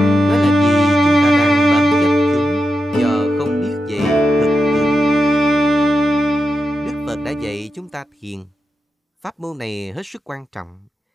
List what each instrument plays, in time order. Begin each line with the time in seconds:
Already playing: steel-string acoustic guitar G2, cello D4
0.44 steel-string acoustic guitar D4
1.91 steel-string acoustic guitar A4
2.93 steel-string acoustic guitar B3 D4 A4
3.46 steel-string acoustic guitar B3
3.96 steel-string acoustic guitar D2 D3, cello D4
4.01 steel-string acoustic guitar A3 E4 F#4